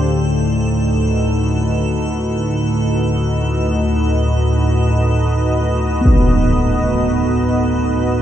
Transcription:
Already playing: D2 A2 A4
0.02 D#4
0.57 F#4
0.76 B4
2.64 D#5
6.01 B3
6.05 impact

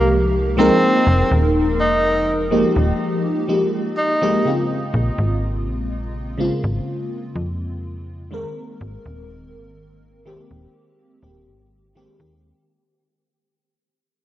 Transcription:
Already playing: C2 F3 G#3 A#3 D#4 G4
0.57 F3 G#3 A#3 C4 D#4 A#4
1.07 F1
1.32 D#1
1.80 F1 D#4
2.51 F3 G#3 A#3 D#4 G4
2.77 D#1
3.48 F3 G#3 A#3 D#4 G4
3.97 D#4
4.21 F3 G#3 A#3 D#4 G4
4.44 C#3 G#3 A#3 C4 F4
4.94 A#1
5.18 G#1
5.67 A#1
6.37 C#3 G#3 A#3 C4 F4
6.64 G#1
7.36 F2
8.31 D#3 G#3 A#3 C4 A#4
8.81 G#1
9.06 D#1
9.54 G#1
10.25 D#3 G#3 A#3 C4 G4
10.51 D#1
11.22 D#1 D#3 G#3 A#3 C4 G4
11.47 G#1
11.95 D#3 G#3 A#3 C4 G4
12.19 D#2 D#3 G#3 A#3 C4 G4

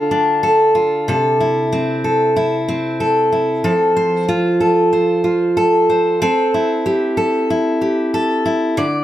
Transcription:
Already playing: D3 F4 A4
0.11 D4
0.43 A4
0.75 F4
1.08 C3 A4
1.40 E4
1.72 C4
2.04 A4
2.36 E4
2.68 C4
3.00 A4
3.32 E4
3.64 F3 A4
3.96 C5
4.28 F4
4.60 A4
4.93 C5
5.24 F4
5.57 A4
5.90 C5
6.22 C4 A4
6.54 E4
6.86 G4
7.17 A4
7.50 E4
7.81 G4
8.14 A4
8.46 E4
8.77 D3 D5

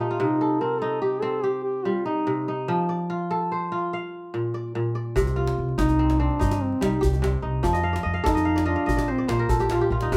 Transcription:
Already playing: A#2 F4 G4 A4 C5
0.00 D#4
0.11 F4
0.20 C3 D#4
0.41 A4
0.60 C4 A#4
0.80 D#4 A4
1.01 G4
1.21 C4 A4
1.43 G4
1.63 G4
1.85 G3 F4
2.06 D#4
2.27 C3
2.48 D#4
2.68 F3
2.89 D5
3.10 F4
3.31 A4
3.52 C5
3.72 F4
3.93 F5
4.34 A#2
4.54 D5
4.75 A#2
4.95 D5
5.16 C2 C3, djembe bass
5.27 djembe tone
5.36 F4, djembe slap
5.47 djembe slap
5.58 C2
5.68 djembe slap
5.78 C2 D#4, djembe slap, djembe bass
5.89 djembe slap, djembe tone
5.99 C4
6.10 djembe slap
6.20 C4 D4
6.30 djembe slap
6.39 G2 D#4, djembe bass
6.51 djembe slap, djembe tone
6.62 C4
6.72 djembe slap
6.81 C2 G3 D#4, djembe slap
6.92 djembe slap
7.01 C2 G4, djembe bass
7.13 djembe tone
7.22 C3, djembe slap
7.42 C2 D#4
7.63 F2 F3 D5, djembe bass
7.73 D#5, djembe tone
7.83 F5, djembe slap
7.93 D5, djembe slap
8.03 F2 D#5
8.14 F5, djembe slap
8.24 F2 D#4 A4 D5, djembe slap, djembe bass
8.35 D#5, djembe slap, djembe tone
8.45 F5
8.56 D5, djembe slap
8.65 D4 F4 D#5
8.76 F5, djembe slap
8.86 A#1 D#5, djembe bass
8.97 D5, djembe slap, djembe tone
9.08 C4 C5
9.18 D5, djembe slap
9.28 A#1 A#2 A#3 C5, djembe slap
9.39 A#4, djembe slap
9.49 A#1 A4, djembe bass
9.60 G4, djembe tone
9.70 A#2 F4, djembe slap
9.81 G4
9.90 A#1 F4
10.01 D#4, djembe slap
10.12 C2 C3, djembe bass

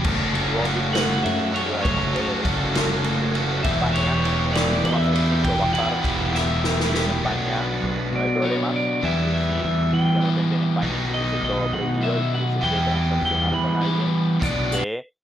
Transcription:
0.03 F#1 F#3 A3 C#4 F#4 A4 C#5 A5 E6, kick, crash
0.33 F#3 A3 C#4 F#4 A4, ride
0.63 F#3 A3 C#4 F#4 A4, ride
0.93 F#3 A3 C#4 F#4 A4 F#5, snare, ride
1.24 F#2 E5, ride
1.53 F#3 A3 C#4 F#4 A4 C#5, ride
1.81 F#3 A3 C#4 F#4 C#5
1.85 F#1 F#3 A3 C#4 A4, kick, ride
2.14 F#3 A3 C#4 F#4 A4, ride
2.44 F#1 F#3 A3 C#4 F#4 A4, kick, ride
2.74 F#3 A3 C#4 F#4 A4, snare, ride
3.04 ride
3.35 F#3 A3 C#4 F#4 A4, ride
3.63 E1 E3 B3 E4 G4 E5 B5, kick, ride
3.93 E3 B3 E4 G4 C#5, ride
4.24 E3 B3 E4 G4, ride
4.53 E3 B3 E4 G4 D5, snare, ride
4.84 E2 E5, ride
5.13 E3 B3 E4 G4, ride
5.42 E1 E3 B3 E4 G4 G5 A5, kick, ride
5.73 E3 B3 E4 G4 F#5, ride
6.03 E1 E3 B3 E4 G4, kick, ride
6.33 E3 B3 E4 G4 E5, snare
6.64 snare
6.80 snare
6.94 E3 B3 E4 G4, snare
7.22 B1 B2 F#3 B3 D4
7.27 F#4
7.55 B4
7.84 B1 B4
8.13 B2 D5
8.42 F#3 B3 D4 F#4 C#5
8.76 D5
9.01 E2 E3 G3 B3 E4 G4 E5
9.34 E5
9.64 E2 E5
9.93 E3 G5
10.21 E3 B3 E4 G4
10.82 B1 B2 D#3 F#3 B3 D#4
10.86 F#4
11.14 D#5
11.44 B1 D#5
11.73 B2 F#5
12.01 F#3 B3 D#4 F#4 E5
12.34 F#5
12.61 E2 E3 G3 B3 E4 G4 G5
12.94 G5
13.22 E2 G5
13.52 E3 B5
13.81 E3 B3 E4 G4
14.40 B1 B2 F#3 B3 D4 D5, kick, closed hi-hat
14.44 F#4
14.72 F#5, closed hi-hat

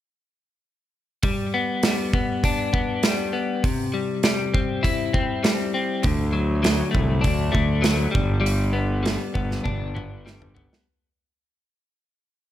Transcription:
1.23 G3, kick, open hi-hat
1.54 B3
1.83 G3, snare, open hi-hat
2.14 B3, kick
2.44 D4, kick, open hi-hat
2.73 B3, kick
3.03 G3, snare, open hi-hat
3.33 B3
3.64 C3, kick, open hi-hat
3.94 G3
4.23 G3, snare, open hi-hat
4.54 C4, kick
4.83 E4, kick, open hi-hat
5.13 C4, kick
5.43 G3, snare, open hi-hat
5.74 C4
6.03 D2 D3, kick, open hi-hat
6.33 F#3
6.63 F#3, snare, open hi-hat
6.91 C2 A3, kick
7.21 D2 D4, kick, open hi-hat
7.52 D2 A3, kick
7.82 F#3, snare, open hi-hat
8.11 G3, kick
8.16 G1
8.41 G3
8.46 open hi-hat
8.73 B3
9.03 G3, snare, open hi-hat
9.34 G1 B3, kick
9.51 snare
9.64 G1 D4, kick, high tom
9.95 B3, mid tom
10.26 G3, snare
10.42 mid tom
10.55 B3, floor tom
10.73 snare

